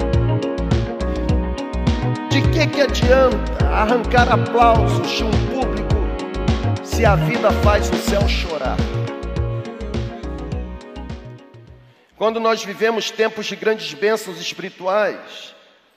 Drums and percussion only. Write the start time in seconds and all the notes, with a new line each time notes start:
0.00 closed hi-hat
0.13 kick, closed hi-hat
0.42 closed hi-hat
0.58 closed hi-hat
0.71 kick, snare, closed hi-hat
1.01 closed hi-hat
1.16 closed hi-hat
1.29 kick, closed hi-hat
1.58 closed hi-hat
1.73 closed hi-hat
1.87 kick, snare, closed hi-hat
2.02 closed hi-hat
2.15 closed hi-hat
2.31 closed hi-hat
2.44 kick, closed hi-hat
2.73 closed hi-hat
2.89 closed hi-hat
3.02 kick, snare, closed hi-hat
3.31 closed hi-hat
3.47 closed hi-hat
3.60 kick, closed hi-hat
3.89 closed hi-hat
4.04 closed hi-hat
4.18 kick, snare, closed hi-hat
4.33 closed hi-hat
4.46 closed hi-hat
4.62 closed hi-hat
4.75 kick, closed hi-hat
5.04 closed hi-hat
5.19 closed hi-hat
5.32 kick, snare, closed hi-hat
5.62 closed hi-hat
5.77 closed hi-hat
5.90 kick, closed hi-hat
6.19 closed hi-hat
6.34 closed hi-hat
6.48 kick, snare, closed hi-hat
6.63 closed hi-hat
6.76 closed hi-hat
6.92 closed hi-hat
7.06 kick, snare, closed hi-hat
7.34 snare, closed hi-hat
7.50 snare, closed hi-hat
7.63 kick, snare, closed hi-hat
7.78 closed hi-hat
7.93 snare, open hi-hat
8.07 snare, closed hi-hat
8.21 kick, closed hi-hat, crash
8.50 closed hi-hat
8.65 closed hi-hat
8.79 kick, snare, closed hi-hat
8.94 closed hi-hat
9.07 closed hi-hat
9.23 closed hi-hat
9.36 kick, closed hi-hat
9.65 closed hi-hat
9.81 closed hi-hat
9.94 kick, snare, closed hi-hat
10.23 closed hi-hat
10.39 closed hi-hat
10.52 kick, closed hi-hat
10.81 closed hi-hat
10.96 closed hi-hat
11.10 kick, snare, closed hi-hat
11.25 closed hi-hat
11.38 closed hi-hat
11.54 closed hi-hat
11.67 kick, closed hi-hat
11.96 closed hi-hat
12.12 closed hi-hat
12.25 kick, closed hi-hat, high tom
12.54 closed hi-hat, mid tom
12.70 closed hi-hat, floor tom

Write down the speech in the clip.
De que, que adianta arrancar aplausos de um público se a vida faz o céu chorar? Quando nós vivemos tempos de grandes bênçãos espirituais,